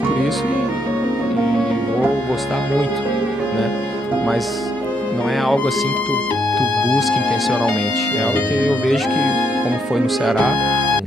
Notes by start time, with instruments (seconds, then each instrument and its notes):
Already playing: analog synth pad A#3
0.02 felt piano C#2 C#6, analog synth pad C#4 F4, cello F4, violin A#4
0.19 felt piano A#3, violin C#5
0.35 felt piano A#4, violin A#4
0.52 felt piano C5, violin C#5
0.68 cello D#4, felt piano A#4, violin A#4
0.85 felt piano A#3, violin C#5
1.02 felt piano C4, violin A#4
1.19 felt piano A#3, violin C#5
1.36 cello C#4, felt piano A#4 F5, violin A#4
1.53 felt piano A#3, violin C#5
1.70 felt piano A#4, violin A#4
1.87 felt piano A#3, violin C#5
2.03 felt piano C#2 F5, analog synth pad G#3 F4, cello F4, violin G#4
2.21 felt piano G#3
2.37 felt piano C#5
2.54 felt piano D#5
2.71 cello G#4, felt piano C#5
2.89 felt piano G#3
3.05 felt piano A#3 C5, cello G4
3.22 felt piano G#3
3.40 cello F4, felt piano G#4 C#5, violin G#4
3.57 felt piano G#3
3.75 felt piano C#5
3.93 felt piano G#3
4.11 felt piano C2 F5, cello G#4, violin G#4, analog synth pad D#5
4.29 felt piano G#3
4.47 felt piano D#5
4.65 felt piano F5
4.82 violin C5, felt piano D#5
5.01 felt piano G#3
5.20 felt piano A#3, violin A#4
5.39 felt piano G#3
5.57 felt piano G#4, violin C6
5.76 felt piano G#3
5.95 felt piano D#5
6.13 felt piano G#3
6.30 felt piano G#2, analog synth pad G#3 C5 D#5, violin G#5
6.53 felt piano G#4
6.77 felt piano D#5
7.00 felt piano C4, cello F4
7.22 felt piano A#3
7.44 felt piano C4
7.67 cello D#4, felt piano D#5, violin F5
7.90 felt piano C4
8.13 felt piano G#4
8.35 felt piano G#2, cello C4, violin D#5
8.58 felt piano C4
8.81 felt piano D#5
9.04 felt piano C4, cello F4, violin G#5
9.27 felt piano A#3
9.50 felt piano C4
9.72 cello D#4, felt piano D#5
9.94 felt piano C4
10.05 cello G#4
10.17 felt piano G#4
10.37 felt piano C#2, analog synth pad G#3 C5 F5, cello F4, violin G#5
10.61 felt piano C5
10.83 felt piano F5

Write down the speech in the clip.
por isso e, e vou gostar muito, né? Mas não é algo assim que tu, tu busca intencionalmente. É algo uhum. que eu vejo que, como foi no Ceará, é uhum.